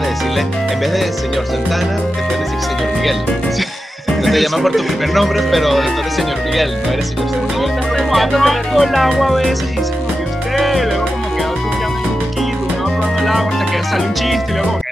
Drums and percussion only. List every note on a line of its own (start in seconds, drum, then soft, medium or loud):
0.04 high bongo medium
0.04 high conga soft
0.04 high timbale medium
0.04 long guiro medium
0.04 maracas medium
0.20 high conga soft
0.20 high timbale medium
0.20 maracas soft
0.36 high bongo medium
0.36 low bongo medium
0.36 high conga medium
0.36 low timbale medium
0.36 short guiro medium
0.36 maracas medium
0.52 high conga soft
0.52 high timbale medium
0.52 short guiro medium
0.52 maracas soft
0.68 high bongo medium
0.68 high conga soft
0.68 high timbale medium
0.68 long guiro medium
0.68 maracas medium
0.85 high bongo soft
0.85 high conga soft
0.85 high timbale medium
0.85 maracas soft
1.01 high bongo medium
1.01 high conga medium
1.01 low timbale medium
1.01 short guiro medium
1.01 maracas medium
1.17 high bongo soft
1.17 high timbale medium
1.17 short guiro medium
1.17 maracas soft
1.33 high bongo medium
1.33 high conga soft
1.33 high timbale medium
1.33 long guiro medium
1.33 maracas medium
1.49 high bongo soft
1.49 high conga soft
1.49 maracas soft
1.65 high bongo medium
1.65 low bongo medium
1.65 high conga medium
1.65 high timbale medium
1.65 low timbale medium
1.65 short guiro medium
1.65 maracas medium
1.81 high conga medium
1.81 high timbale medium
1.81 short guiro medium
1.81 maracas soft
1.98 high bongo medium
1.98 long guiro medium
1.98 maracas medium
2.14 high conga soft
2.14 high timbale medium
2.14 maracas soft
2.30 high bongo medium
2.30 high conga medium
2.30 high timbale medium
2.30 low timbale medium
2.30 short guiro medium
2.30 maracas medium
2.46 high conga soft
2.46 short guiro medium
2.46 maracas soft
2.62 high bongo medium
2.62 high conga soft
2.62 high timbale medium
2.62 long guiro medium
2.62 maracas medium
2.79 high conga soft
2.79 high timbale medium
2.79 maracas soft
2.95 high bongo medium
2.95 low bongo medium
2.95 high conga medium
2.95 low timbale medium
2.95 short guiro medium
2.95 maracas medium
3.11 high conga soft
3.11 high timbale medium
3.11 short guiro medium
3.11 maracas soft
3.27 low bongo loud
3.27 low conga loud
3.27 high timbale loud
3.27 long guiro medium
3.27 maracas loud
3.43 low bongo medium
3.43 low conga medium
3.43 high timbale medium
3.43 long guiro medium
3.43 maracas medium
4.08 low bongo medium
4.08 low conga loud
4.08 high timbale medium
4.08 long guiro loud
4.08 maracas medium
4.24 low bongo medium
4.24 low conga medium
4.24 high timbale medium
4.24 long guiro loud
4.24 maracas loud
4.57 high bongo medium
4.57 high conga soft
4.57 long guiro medium
4.57 maracas medium
4.73 high conga soft
4.73 high timbale medium
4.73 maracas soft
4.89 high bongo medium
4.89 high conga loud
4.89 high timbale medium
4.89 low timbale medium
4.89 short guiro medium
4.89 maracas medium
5.06 short guiro medium
5.06 maracas soft
5.22 high bongo medium
5.22 high conga soft
5.22 high timbale medium
5.22 long guiro medium
5.22 maracas medium
5.38 high conga soft
5.38 high timbale medium
5.38 maracas soft
5.53 high bongo medium
5.53 low bongo medium
5.53 high conga medium
5.53 low timbale medium
5.53 short guiro medium
5.53 maracas medium
5.71 high conga soft
5.71 high timbale medium
5.71 short guiro medium
5.71 maracas soft
5.86 high bongo medium
5.86 high conga soft
5.86 high timbale medium
5.86 long guiro medium
5.86 maracas medium
6.03 high bongo soft
6.03 high conga soft
6.03 high timbale medium
6.03 maracas soft
6.18 high bongo medium
6.18 high conga medium
6.18 low timbale medium
6.18 short guiro medium
6.18 maracas medium
6.35 high bongo soft
6.35 high timbale medium
6.35 short guiro medium
6.35 maracas soft
6.52 high bongo medium
6.52 high conga soft
6.52 low conga medium
6.52 high timbale medium
6.52 long guiro medium
6.52 maracas medium
6.68 high bongo soft
6.68 high conga soft
6.68 maracas soft
6.84 high bongo medium
6.84 low bongo medium
6.84 high conga medium
6.84 high timbale medium
6.84 low timbale medium
6.84 short guiro medium
6.84 maracas medium
7.00 high conga medium
7.00 high timbale medium
7.00 short guiro medium
7.00 maracas soft
7.16 high bongo medium
7.16 high conga soft
7.16 long guiro medium
7.16 maracas medium
7.33 high conga soft
7.33 high timbale medium
7.33 maracas soft
7.49 high bongo medium
7.49 high conga loud
7.49 high timbale medium
7.49 low timbale medium
7.49 short guiro medium
7.49 maracas medium
7.65 high conga soft
7.65 short guiro medium
7.65 maracas soft
7.81 high bongo medium
7.81 high conga soft
7.81 high timbale medium
7.81 long guiro medium
7.81 maracas medium
7.98 high conga soft
7.98 high timbale loud
7.98 maracas soft
8.14 high bongo medium
8.14 low bongo medium
8.14 high conga medium
8.14 low timbale medium
8.14 short guiro medium
8.14 maracas medium
8.30 high timbale medium
8.30 short guiro medium
8.30 maracas soft
8.46 high bongo medium
8.46 high conga soft
8.46 high timbale medium
8.46 long guiro medium
8.46 maracas medium
8.63 high bongo soft
8.63 high conga soft
8.63 high timbale medium
8.63 maracas soft
8.79 high bongo medium
8.79 high conga medium
8.79 low timbale medium
8.79 short guiro medium
8.79 maracas medium
8.95 high bongo soft
8.95 high conga soft
8.95 high timbale medium
8.95 short guiro medium
8.95 maracas soft
9.11 high bongo medium
9.11 high conga soft
9.11 low conga medium
9.11 high timbale medium
9.11 long guiro medium
9.11 maracas medium
9.28 high bongo soft
9.28 high conga soft
9.28 low conga medium
9.28 maracas soft
9.44 high bongo medium
9.44 low bongo medium
9.44 high conga medium
9.44 high timbale medium
9.44 low timbale medium
9.44 short guiro medium
9.44 maracas medium
9.60 high conga medium
9.60 high timbale medium
9.60 short guiro medium
9.60 maracas soft
9.77 high bongo medium
9.77 long guiro medium
9.77 maracas medium
9.93 high conga soft
9.93 high timbale medium
9.93 maracas soft
10.09 high bongo medium
10.09 high conga loud
10.09 high timbale medium
10.09 low timbale medium
10.09 short guiro medium
10.09 maracas medium
10.25 high conga soft
10.25 short guiro medium
10.25 maracas soft
10.42 high bongo medium
10.42 high conga soft
10.42 high timbale medium
10.42 long guiro medium
10.42 maracas medium
10.58 high conga soft
10.58 high timbale loud
10.58 maracas soft
10.74 high bongo medium
10.74 low bongo medium
10.74 high conga medium
10.74 low timbale medium
10.74 short guiro medium
10.74 maracas medium
10.91 high timbale medium
10.91 short guiro medium
10.91 maracas soft
11.07 high bongo medium
11.07 high conga soft
11.07 high timbale medium
11.07 long guiro medium
11.07 maracas medium
11.23 high bongo soft
11.23 high conga soft
11.23 high timbale medium
11.23 maracas soft
11.39 high bongo medium
11.39 high conga loud
11.39 low timbale medium
11.39 short guiro medium
11.39 maracas medium
11.56 high bongo soft
11.56 high conga soft
11.56 high timbale medium
11.56 short guiro medium
11.56 maracas soft
11.72 high bongo medium
11.72 high conga soft
11.72 low conga medium
11.72 high timbale medium
11.72 long guiro medium
11.72 maracas medium
11.88 high bongo soft
11.88 high conga soft
11.88 low conga medium
11.88 maracas soft
12.04 high bongo medium
12.04 low bongo medium
12.04 high conga medium
12.04 high timbale medium
12.04 low timbale medium
12.04 short guiro medium
12.04 maracas medium
12.20 high conga medium
12.20 high timbale medium
12.20 short guiro medium
12.20 maracas soft
12.36 high bongo medium
12.36 high conga soft
12.36 long guiro medium
12.36 maracas medium
12.53 high conga soft
12.53 high timbale medium
12.53 maracas soft
12.69 high bongo medium
12.69 high conga loud
12.69 high timbale medium
12.69 low timbale medium
12.69 short guiro medium
12.69 maracas medium
12.85 high conga soft
12.85 short guiro medium
12.85 maracas soft
13.02 high bongo medium
13.02 high timbale medium
13.02 long guiro medium
13.02 maracas medium
13.18 high conga soft
13.18 high timbale medium
13.18 maracas soft
13.34 high bongo medium
13.34 low bongo medium
13.34 high conga medium
13.34 low timbale medium
13.34 short guiro medium
13.34 maracas medium
13.51 high conga soft
13.51 high timbale medium
13.51 short guiro medium
13.51 maracas soft
13.67 high bongo medium
13.67 high conga soft
13.67 high timbale loud
13.67 long guiro medium
13.67 maracas medium
13.83 high bongo soft
13.83 high conga soft
13.83 high timbale medium
13.83 maracas soft
13.99 high bongo medium
13.99 high conga loud
13.99 low timbale medium
13.99 short guiro medium
13.99 maracas medium
14.16 high bongo soft
14.16 high conga soft
14.16 high timbale medium
14.16 short guiro medium
14.16 maracas soft
14.32 high bongo medium
14.32 high conga soft
14.32 low conga medium
14.32 high timbale medium
14.32 long guiro medium
14.32 maracas medium
14.48 high bongo soft
14.48 high conga soft
14.48 low conga medium
14.48 maracas soft
14.64 high bongo medium
14.64 low bongo medium
14.64 high conga medium
14.64 low timbale loud
14.64 short guiro medium
14.64 maracas medium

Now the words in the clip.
de decirle, en vez de señor Santana, te pueden decir señor Miguel. Sí. Entonces te llaman por tu primer nombre, pero tú eres señor Miguel, no eres señor Santana. Ujú. Estás probando el agua a veces y dice como que usted, luego como que va tuteando ahí un poquito, uno va probando el agua hasta que sale un chiste y luego como que